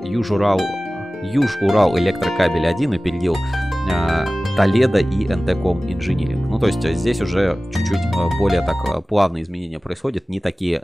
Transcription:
0.00 1.67 F3 medium
0.00 0.30 F4 medium
0.30 0.84 D#4 medium
0.57 1.64 C4 medium
0.57 1.38 G5 loud
0.85 1.65 D#4 medium
1.14 1.39 A4 medium
1.40 1.65 A4 medium
1.40 1.68 G5 medium
1.68 3.30 A#2 medium
1.68 2.23 F3 medium
1.68 1.97 D4 medium
1.68 3.06 F4 medium
1.68 2.78 A#4 medium
1.68 1.95 F5 medium
1.96 2.51 D4 medium
1.96 2.23 F5 medium
2.23 3.34 F3 medium
2.23 2.74 F4 medium
2.23 2.77 A#4 loud
2.51 3.31 D4 medium
2.80 3.31 A#4 medium
3.07 3.31 F4 medium
3.33 4.40 C2 medium
3.33 4.98 C3 medium
3.33 3.52 A#5 medium
3.53 3.71 G5 medium
3.62 4.15 D4 medium
3.72 3.89 C5 medium
3.90 4.96 G3 medium
3.90 4.07 A#5 medium
4.09 4.26 G5 medium
4.17 4.96 D4 medium
4.26 4.44 C5 medium
4.44 4.96 G2 medium
4.44 4.71 G4 medium
4.44 6.06 C5 medium
4.73 5.00 G4 medium
4.99 6.05 C2 medium
4.99 5.54 C3 medium
5.27 5.81 A#3 medium
5.54 6.63 F3 medium
5.82 6.65 A#3 medium
6.09 6.62 C2 loud
6.09 6.36 D3 medium
6.36 6.64 C3 medium
6.63 7.71 A#1 medium
6.63 7.74 A#2 medium
6.63 7.18 F3 medium
6.63 6.91 D4 medium
6.63 8.27 F4 medium
6.63 8.28 A#4 medium
6.92 7.46 D4 medium
7.19 8.30 F3 medium
7.48 8.27 D4 medium
7.74 8.27 F2 medium
7.74 8.02 A2 medium
7.74 7.93 A#5 loud
7.94 8.11 F5 medium
8.02 8.30 A#2 medium
8.13 8.30 A#5 medium
8.30 8.94 C2 medium
8.30 8.94 C3 medium
8.30 8.48 A#5 medium
8.50 8.67 F5 medium
8.59 8.94 C4 medium
8.68 8.85 A#5 medium
8.85 8.94 G3 medium
8.85 8.94 A#5 loud

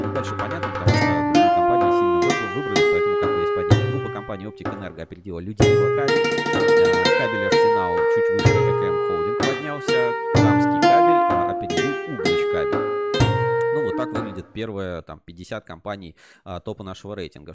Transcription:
0.00 0.97 G2 medium
0.00 0.64 G4 loud
0.00 darbuka ka medium
0.15 darbuka tek medium
0.27 darbuka ka medium
0.39 darbuka tek medium
0.51 darbuka ka medium
0.63 darbuka tek medium
0.75 darbuka ka loud
0.86 1.00 D4 medium
0.86 darbuka dum medium
0.86 frame drum medium
0.94 1.07 D#4 medium
1.01 1.35 D4 medium
1.01 2.50 D4 medium
1.33 2.31 F4 medium
1.33 2.69 F4 medium
1.33 darbuka ka soft
1.81 darbuka tek medium
1.81 frame drum medium
2.22 2.36 G#4 medium
2.29 2.80 G4 medium
2.29 2.82 G4 medium
2.76 3.77 G#4 medium
2.76 3.72 G#4 medium
2.76 darbuka ka soft
3.23 darbuka tek medium
3.23 frame drum medium
3.70 4.97 G4 medium
3.70 4.62 G4 medium
3.70 frame drum loud
3.70 darbuka dum medium
4.65 darbuka tek medium
4.65 frame drum medium
5.60 6.11 G#4 medium
5.60 6.84 G#4 medium
5.60 darbuka dum medium
5.60 frame drum medium
6.08 6.16 A#4 medium
6.08 7.05 A#4 medium
6.08 darbuka ka soft
6.16 6.24 A#4 medium
6.24 6.31 A#4 medium
6.31 6.37 A#4 medium
6.38 6.45 A#4 medium
6.46 6.53 A#4 medium
6.53 6.60 A#4 medium
6.53 darbuka tek medium
6.53 frame drum medium
6.60 6.68 A#4 medium
6.68 6.76 A#4 medium
6.77 6.84 A#4 medium
6.85 6.93 A#4 medium
6.93 7.52 A#4 medium
7.04 7.52 C5 medium
7.04 8.11 C5 medium
7.51 8.47 A#4 medium
7.51 8.39 A#4 medium
7.51 darbuka ka soft
7.97 darbuka tek medium
8.39 9.52 A#4 medium
8.45 9.41 G#4 medium
8.45 9.49 G#4 medium
8.45 frame drum medium
8.45 darbuka dum medium
9.40 9.49 G4 medium
9.40 10.68 G4 medium
9.40 darbuka tek medium
9.40 frame drum medium
9.48 9.55 G#4 medium
9.53 9.89 G4 medium
9.87 10.36 A#4 medium
9.87 11.02 A#4 medium
10.34 10.85 D4 medium
10.34 11.86 D4 medium
10.34 frame drum medium
10.34 darbuka dum medium
10.82 12.17 F4 medium
10.82 11.51 F4 medium
10.82 darbuka ka soft
11.30 darbuka tek medium
11.30 frame drum medium
11.70 11.83 G#4 medium
11.77 12.31 G4 medium
11.77 12.21 G4 medium
12.19 12.27 A#4 medium
12.25 13.47 G#4 medium
12.25 13.20 G#4 medium
12.25 darbuka ka soft
12.73 darbuka tek medium
12.73 frame drum medium
13.14 14.19 C5 medium
13.20 14.34 A#4 medium
13.20 13.94 A#4 medium
13.20 darbuka dum medium
13.20 frame drum medium
13.93 14.16 D#4 medium
14.15 darbuka tek medium
14.15 frame drum medium

